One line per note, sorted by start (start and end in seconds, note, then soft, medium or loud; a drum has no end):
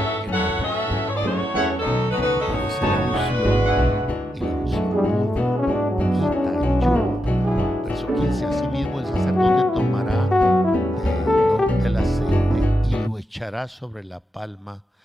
0.00 0.18 F#2 soft
0.00 0.26 G#2 medium
0.00 0.18 E3 soft
0.00 0.19 A3 soft
0.00 0.18 C#4 medium
0.00 0.19 C#4 soft
0.00 0.18 F#4 medium
0.00 0.18 A4 medium
0.00 0.18 E5 loud
0.27 0.39 F#2 medium
0.27 0.49 F#2 medium
0.27 0.50 E3 medium
0.27 0.50 A3 medium
0.27 0.50 C#4 medium
0.32 0.61 E4 medium
0.32 0.60 A4 medium
0.32 0.60 C#5 medium
0.32 0.60 F#5 medium
0.39 0.48 E2 medium
0.48 0.58 C#2 medium
0.59 0.81 F#2 soft
0.59 0.90 A2 medium
0.59 0.82 E3 soft
0.59 0.82 A3 medium
0.59 0.82 C#4 medium
0.64 1.06 C#4 medium
0.64 1.06 F#4 medium
0.64 1.06 A4 medium
0.64 1.06 E5 medium
0.90 1.13 F#2 medium
0.90 1.21 G#2 medium
0.90 1.13 E3 medium
0.90 1.13 A3 medium
0.90 1.13 C#4 medium
1.09 1.13 C#5 medium
1.16 1.26 B3 medium
1.16 1.26 E4 medium
1.16 1.26 G#4 medium
1.16 1.26 D5 medium
1.22 1.41 F#2 medium
1.22 1.45 F#2 soft
1.22 1.45 E3 soft
1.22 1.42 F#3 soft
1.22 1.42 A3 soft
1.22 1.46 A3 medium
1.22 1.42 C#4 soft
1.22 1.42 E4 soft
1.22 1.42 G#4 medium
1.26 1.74 A3 medium
1.26 1.46 C#4 soft
1.26 1.74 E4 medium
1.26 1.74 F#4 medium
1.26 1.74 C#5 medium
1.42 muted upright bass stroke soft
1.54 1.86 E2 medium
1.54 1.76 F#2 medium
1.54 1.76 E3 medium
1.54 1.74 F#3 medium
1.54 1.76 A3 medium
1.54 1.74 A3 soft
1.54 1.77 C#4 medium
1.54 1.74 C#4 soft
1.54 1.69 E4 medium
1.54 1.74 E4 soft
1.54 1.74 G#4 medium
1.54 1.69 A4 medium
1.54 1.69 C#5 medium
1.54 1.69 F#5 loud
1.79 2.07 F#3 medium
1.79 2.07 C#4 medium
1.79 2.07 D#4 medium
1.79 2.07 A4 medium
1.86 2.17 B1 medium
1.86 2.07 B2 soft
1.86 2.08 D#3 soft
1.86 2.08 A3 soft
1.86 2.08 C#4 soft
2.11 2.20 A3 medium
2.11 2.20 D#4 medium
2.11 2.20 F#4 medium
2.11 2.20 B4 medium
2.17 2.49 C#2 medium
2.17 2.39 B2 medium
2.17 2.39 D#3 medium
2.17 2.39 A3 medium
2.17 2.39 C#4 medium
2.22 2.39 A3 medium
2.22 2.39 D#4 medium
2.22 2.39 F#4 medium
2.22 2.39 B4 medium
2.40 2.50 F#3 medium
2.40 2.51 C#4 medium
2.40 2.50 D#4 medium
2.40 2.50 A4 medium
2.49 2.68 A1 medium
2.49 2.71 B2 soft
2.49 2.72 D#3 soft
2.49 2.72 A3 soft
2.49 3.15 A3 medium
2.49 2.73 C#4 medium
2.49 3.15 F#4 medium
2.54 3.15 D#4 medium
2.54 3.16 C#5 medium
2.69 muted upright bass stroke soft
2.81 3.12 F#1 medium
2.81 3.03 B2 medium
2.81 3.03 D#3 medium
2.81 3.14 A3 medium
2.81 3.03 A3 medium
2.81 3.14 B3 soft
2.81 3.14 C#4 soft
2.81 3.03 C#4 medium
2.81 2.95 D#4 medium
2.81 3.14 D#4 soft
2.81 3.14 F#4 medium
2.81 2.95 B4 medium
2.81 2.95 C#5 medium
2.81 2.96 A5 medium
3.13 3.44 E1 medium
3.13 3.35 E3 soft
3.13 3.35 G#3 soft
3.13 3.35 D4 soft
3.13 3.27 E4 medium
3.13 3.35 F#4 medium
3.13 3.27 G#4 medium
3.13 3.27 D5 medium
3.13 3.27 F#5 medium
3.18 4.11 G#3 medium
3.18 4.11 D4 medium
3.18 4.11 F#4 medium
3.18 4.11 B4 medium
3.45 3.76 G#1 medium
3.45 3.66 E3 medium
3.45 3.66 G#3 medium
3.45 3.93 G#3 medium
3.45 3.93 B3 medium
3.45 3.93 D4 medium
3.45 3.67 D4 medium
3.45 3.93 E4 medium
3.45 3.93 F#4 medium
3.45 3.67 F#4 medium
3.65 4.07 E4 medium
3.65 4.07 G#4 medium
3.65 4.07 D5 medium
3.65 4.07 F#5 loud
3.77 3.87 B1 medium
3.77 3.98 E3 soft
3.77 3.98 G#3 medium
3.77 3.99 D4 soft
3.77 3.99 F#4 medium
3.87 3.97 G#1 soft
3.98 4.07 E1 medium
4.08 4.39 D2 medium
4.08 4.30 E3 medium
4.08 4.30 G#3 medium
4.08 4.30 D4 medium
4.08 4.31 F#4 medium
4.40 4.51 E2 medium
4.40 4.62 E3 soft
4.40 4.88 G#3 medium
4.40 4.62 G#3 medium
4.40 4.88 B3 medium
4.40 4.88 D4 medium
4.40 4.63 D4 medium
4.40 4.88 E4 medium
4.40 4.88 F#4 medium
4.40 4.63 F#4 soft
4.51 4.61 D2 medium
4.62 4.71 B1 medium
4.72 5.03 F#2 medium
4.72 4.93 E3 medium
4.72 4.94 G#3 medium
4.72 4.92 A3 medium
4.72 4.93 D4 medium
4.72 4.94 F#4 medium
4.90 5.33 F#3 medium
4.90 5.03 G#3 medium
4.90 5.03 B3 medium
4.90 5.32 D4 medium
4.90 5.03 D4 soft
4.90 5.33 E4 medium
4.90 5.03 E4 soft
4.90 5.32 G#4 medium
4.90 5.03 G#4 medium
4.95 5.09 G3 medium
5.04 5.34 G#2 medium
5.04 5.25 E3 soft
5.04 5.25 G#3 soft
5.04 5.25 D4 soft
5.04 5.26 F#4 soft
5.08 5.28 G#3 medium
5.26 5.42 A3 medium
5.35 5.66 B2 medium
5.35 5.57 E3 medium
5.35 5.57 G#3 medium
5.35 5.57 D4 medium
5.35 5.57 F#4 medium
5.40 5.58 B3 medium
5.55 5.97 F#3 medium
5.55 5.73 C#4 medium
5.55 5.96 D4 medium
5.55 5.97 E4 medium
5.55 5.96 G#4 medium
5.67 5.97 G#2 medium
5.67 5.88 E3 soft
5.67 6.55 G#3 medium
5.67 5.89 G#3 soft
5.67 6.55 B3 soft
5.67 6.55 D4 soft
5.67 5.89 D4 medium
5.67 6.55 E4 soft
5.67 6.55 F#4 medium
5.67 5.90 F#4 soft
5.72 5.89 D4 medium
5.91 6.04 F#3 medium
5.98 6.29 F#2 medium
5.98 6.20 E3 medium
5.98 6.20 G#3 medium
5.98 6.21 D4 medium
5.98 6.21 F#4 medium
6.02 6.20 B3 medium
6.17 6.59 F#3 medium
6.17 6.59 D4 medium
6.17 6.59 E4 medium
6.17 6.59 G#4 medium
6.22 6.35 D4 loud
6.29 6.60 E2 medium
6.29 6.52 E3 soft
6.29 6.52 G#3 soft
6.29 6.52 D4 soft
6.29 6.52 F#4 soft
6.34 6.53 C#4 medium
6.52 6.66 D4 medium
6.61 6.92 B1 medium
6.61 6.83 E3 medium
6.61 6.83 G#3 medium
6.61 6.83 D4 medium
6.61 6.84 F#4 medium
6.65 6.81 C#4 medium
6.81 7.23 F#3 medium
6.81 7.11 B3 medium
6.81 7.22 D4 medium
6.81 7.22 E4 medium
6.81 7.22 F#4 loud
6.92 7.23 G#1 medium
6.92 7.15 E3 soft
6.92 7.11 G#3 medium
6.92 7.15 G#3 soft
6.92 7.11 B3 medium
6.92 7.11 D4 medium
6.92 7.15 D4 medium
6.92 7.11 E4 medium
6.92 7.11 F#4 medium
6.92 7.16 F#4 soft
7.24 7.55 B1 medium
7.24 7.47 E3 medium
7.24 7.47 G#3 medium
7.24 7.47 D4 medium
7.28 7.48 F#4 medium
7.44 7.86 F#3 loud
7.44 7.86 D4 medium
7.44 7.86 E4 medium
7.44 7.85 G#4 loud
7.56 7.74 F#1 medium
7.56 7.78 E3 soft
7.56 7.78 G#3 soft
7.56 7.79 D4 medium
7.56 7.79 F#4 medium
7.75 muted upright bass stroke soft
7.87 8.18 A1 medium
7.87 8.10 E3 medium
7.87 8.10 G#3 medium
7.87 8.10 D4 medium
7.87 8.10 F#4 medium
8.07 8.49 F#3 medium
8.07 8.19 A3 medium
8.07 8.49 B3 medium
8.07 8.19 B3 medium
8.07 8.19 C#4 medium
8.07 8.18 D4 medium
8.07 8.49 D4 medium
8.07 8.49 A4 medium
8.07 8.19 A4 medium
8.18 8.37 B1 medium
8.18 8.41 B2 medium
8.18 8.42 F#3 medium
8.18 8.42 A3 medium
8.23 8.42 D4 medium
8.39 8.69 D4 medium
8.39 muted upright bass stroke soft
8.50 8.81 D2 medium
8.50 8.72 B2 medium
8.50 8.72 F#3 medium
8.50 8.73 A3 medium
8.50 8.73 D4 medium
8.72 8.82 C#4 medium
8.82 9.13 E2 medium
8.82 9.04 E3 soft
8.82 9.05 G#3 soft
8.82 9.05 D4 soft
8.82 9.05 F#4 medium
9.03 9.44 F#3 medium
9.03 9.44 D4 medium
9.03 9.44 E4 medium
9.03 9.44 G#4 loud
9.13 9.45 F#2 medium
9.13 9.36 E3 medium
9.13 9.36 G#3 medium
9.13 9.36 D4 medium
9.13 9.36 F#4 medium
9.36 9.71 F#4 loud
9.46 9.76 A2 medium
9.46 9.67 A2 soft
9.46 9.68 G3 soft
9.46 9.68 B3 soft
9.46 9.68 C#4 medium
9.69 9.79 E4 medium
9.77 9.99 A2 medium
9.77 10.08 B2 medium
9.77 10.25 G3 medium
9.77 9.99 G3 medium
9.77 10.25 A3 medium
9.77 10.25 B3 medium
9.77 10.00 B3 medium
9.77 10.25 C#4 soft
9.77 10.00 C#4 medium
9.77 10.25 E4 medium
9.96 10.38 G3 medium
9.96 10.38 B3 medium
9.96 10.38 C#4 medium
9.96 10.39 A4 loud
10.09 10.40 G2 medium
10.09 10.31 A2 medium
10.09 10.31 G3 medium
10.09 10.31 B3 medium
10.09 10.32 C#4 medium
10.31 10.60 F#4 loud
10.41 10.72 F#2 medium
10.41 10.62 A2 medium
10.41 10.62 G3 medium
10.41 10.62 B3 medium
10.41 10.63 C#4 medium
10.64 10.74 E4 loud
10.72 11.03 E2 medium
10.72 10.94 A2 soft
10.72 10.90 G3 medium
10.72 10.94 G3 soft
10.72 10.90 A3 medium
10.72 10.90 B3 medium
10.72 10.94 B3 medium
10.72 10.91 C#4 medium
10.72 10.95 C#4 soft
10.72 10.91 E4 medium
10.93 11.34 G3 medium
10.93 11.34 B3 medium
10.93 11.34 C#4 medium
10.93 11.34 A4 medium
11.03 11.34 D2 medium
11.03 11.26 A2 medium
11.03 11.26 G3 medium
11.03 11.26 B3 medium
11.03 11.26 C#4 medium
11.25 11.35 G3 medium
11.25 11.35 A3 medium
11.25 11.35 B3 medium
11.25 11.35 C#4 medium
11.25 11.35 E4 medium
11.25 11.55 A4 loud
11.35 11.66 C#2 medium
11.35 11.57 A2 soft
11.35 11.57 G3 soft
11.35 11.58 B3 medium
11.35 11.58 C#4 soft
11.59 11.65 G4 medium
11.66 11.97 B1 medium
11.66 11.89 A2 medium
11.66 11.89 G3 medium
11.66 11.89 B3 medium
11.66 11.89 C#4 medium
11.97 12.28 E1 medium
11.97 12.19 E3 medium
11.97 12.16 F#3 medium
11.97 12.20 G#3 medium
11.97 12.17 G#3 medium
11.97 12.17 B3 medium
11.97 12.20 D4 medium
11.97 12.17 D4 medium
11.97 12.17 E4 medium
11.97 12.20 F#4 medium
12.20 12.60 F#3 medium
12.20 12.60 D4 medium
12.20 12.60 E4 medium
12.20 12.60 G#4 medium
12.29 12.59 F#1 loud
12.29 12.52 E3 medium
12.29 12.52 G#3 medium
12.33 12.52 D4 medium
12.33 12.52 F#4 medium
12.50 12.61 F#3 medium
12.50 12.61 G#3 medium
12.50 12.60 B3 medium
12.50 12.61 D4 medium
12.50 12.61 E4 medium
12.60 12.91 G#1 medium
12.60 12.82 E3 medium
12.60 12.83 G#3 medium
12.60 12.83 D4 medium
12.60 12.83 F#4 medium
12.91 13.08 A1 medium
12.91 13.08 E3 medium
12.91 13.08 G#3 medium
12.91 13.08 D4 medium
12.91 13.08 F#4 medium